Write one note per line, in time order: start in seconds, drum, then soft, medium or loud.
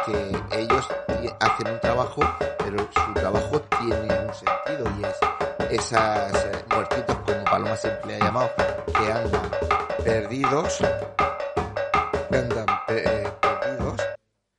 0.14 cowbell soft
0.14 djembe tone loud
0.31 bombo low medium
0.31 djembe slap medium
0.31 djembe tone medium
0.31 djembe bass medium
0.51 bombo rim soft
0.51 cowbell soft
0.70 bombo rim loud
0.70 djembe tone loud
0.90 cowbell soft
0.90 djembe slap medium
0.90 djembe tone medium
1.08 bombo low loud
1.08 cowbell medium
1.08 djembe bass medium
1.27 bombo rim soft
1.27 djembe slap soft
1.46 bombo rim loud
1.46 djembe slap medium
1.46 djembe tone medium
1.65 bombo rim soft
1.65 cowbell soft
1.83 bombo rim soft
1.83 bombo low loud
1.83 cowbell medium
1.83 djembe slap soft
1.83 djembe bass medium
2.02 bombo rim soft
2.02 djembe slap medium
2.02 djembe tone medium
2.21 bombo rim loud
2.21 djembe bass loud
2.41 cowbell medium
2.41 djembe tone medium
2.59 bombo rim soft
2.59 djembe slap medium
2.59 djembe tone medium
2.59 djembe bass medium
2.78 djembe slap medium
2.78 djembe slap soft
2.96 bombo rim loud
2.96 djembe slap soft
2.96 djembe bass medium
3.16 cowbell medium
3.16 djembe tone medium
3.16 djembe bass loud
3.33 bombo low medium
3.33 cowbell medium
3.33 djembe tone medium
3.33 djembe bass medium
3.53 djembe slap medium
3.72 bombo rim medium
3.72 djembe slap medium
3.72 djembe tone medium
3.91 cowbell soft
3.91 djembe bass medium
4.09 bombo rim soft
4.09 bombo low medium
4.09 cowbell medium
4.09 djembe bass medium
4.29 djembe slap medium
4.29 djembe tone medium
4.47 bombo rim medium
4.47 cowbell medium
4.47 djembe slap soft
4.66 cowbell medium
4.66 djembe slap soft
4.85 bombo low medium
4.85 djembe slap medium
4.85 djembe tone medium
4.85 djembe bass medium
5.04 bombo rim soft
5.04 cowbell medium
5.04 djembe slap soft
5.22 bombo rim medium
5.22 djembe slap loud
5.40 cowbell soft
5.40 djembe slap medium
5.42 djembe slap medium
5.42 djembe tone medium
5.59 bombo low medium
5.59 cowbell soft
5.59 djembe slap medium
5.59 djembe bass medium
5.78 bombo rim soft
5.78 djembe slap loud
5.78 djembe slap soft
5.97 bombo rim medium
5.97 djembe slap medium
5.97 djembe tone medium
6.15 bombo rim soft
6.15 cowbell soft
6.15 djembe slap medium
6.33 bombo rim soft
6.33 bombo low medium
6.33 cowbell medium
6.33 djembe slap loud
6.33 djembe bass medium
6.53 djembe slap medium
6.53 djembe tone medium
6.71 bombo rim medium
6.71 cowbell soft
6.71 djembe slap medium
6.90 cowbell medium
6.90 djembe slap soft
6.90 djembe slap loud
7.08 bombo low medium
7.08 djembe slap medium
7.08 djembe tone medium
7.08 djembe bass medium
7.28 bombo rim soft
7.28 cowbell medium
7.28 djembe slap medium
7.46 bombo rim medium
7.65 cowbell medium
7.65 djembe slap medium
7.65 djembe tone medium
7.84 cowbell medium
7.84 djembe bass medium
8.03 bombo rim soft
8.03 djembe slap soft
8.21 bombo rim medium
8.21 djembe slap medium
8.21 djembe tone medium
8.40 bombo rim soft
8.40 cowbell medium
8.58 bombo rim soft
8.58 bombo low medium
8.58 cowbell medium
8.58 djembe slap loud
8.58 djembe bass medium
8.69 djembe slap medium
8.78 djembe slap medium
8.78 djembe tone medium
8.88 djembe bass medium
8.95 bombo rim loud
8.95 djembe slap loud
9.06 djembe slap medium
9.15 cowbell medium
9.15 djembe slap soft
9.25 djembe bass medium
9.32 bombo low medium
9.32 djembe slap medium
9.32 djembe slap loud
9.32 djembe tone medium
9.32 djembe bass medium
9.44 djembe slap medium
9.52 bombo rim soft
9.52 cowbell medium
9.52 djembe slap soft
9.62 djembe bass medium
9.71 bombo rim medium
9.71 djembe slap loud
9.80 djembe slap medium
9.90 cowbell medium
9.90 djembe slap medium
9.90 djembe tone medium
9.99 djembe bass medium
10.07 bombo low medium
10.07 cowbell medium
10.26 bombo rim soft
10.26 djembe slap soft
10.44 bombo rim medium
10.44 djembe slap medium
10.63 bombo rim soft
10.63 cowbell soft
10.63 djembe tone medium
10.81 bombo rim soft
10.81 bombo low medium
10.81 cowbell medium
10.81 djembe slap soft
10.81 djembe tone loud
10.81 djembe bass medium
11.02 djembe slap medium
11.02 djembe tone medium
11.19 bombo rim loud
11.19 cowbell soft
11.19 djembe tone loud
11.38 bombo rim soft
11.38 cowbell soft
11.56 bombo rim soft
11.56 bombo low medium
11.56 djembe slap medium
11.56 djembe tone medium
11.56 djembe tone loud
11.76 bombo rim soft
11.76 cowbell medium
11.94 bombo rim loud
11.94 djembe slap soft
11.94 djembe tone loud
12.13 cowbell soft
12.13 djembe slap medium
12.13 djembe tone medium
12.13 djembe tone loud
12.30 bombo low loud
12.30 cowbell medium
12.30 djembe bass medium
12.50 djembe slap medium
12.50 djembe bass soft
12.68 bombo rim medium
12.68 djembe slap soft
12.87 bombo rim soft
12.87 cowbell medium
12.87 djembe slap medium
13.05 bombo low medium
13.05 cowbell medium
13.05 djembe bass medium
13.24 bombo rim soft
13.24 djembe slap medium
13.24 djembe tone medium
13.43 bombo rim loud
13.43 cowbell medium
13.43 djembe slap medium
13.62 cowbell medium
13.79 bombo rim soft
13.79 bombo low medium
13.79 djembe tone medium
13.79 djembe bass medium
13.98 cowbell medium
13.98 djembe slap soft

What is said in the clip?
que ellos hacen un trabajo, pero su trabajo tiene un sentido y es esas eh, muertitos, como Paloma siempre ha llamado, que andan perdidos, que andan pe- eh, perdidos,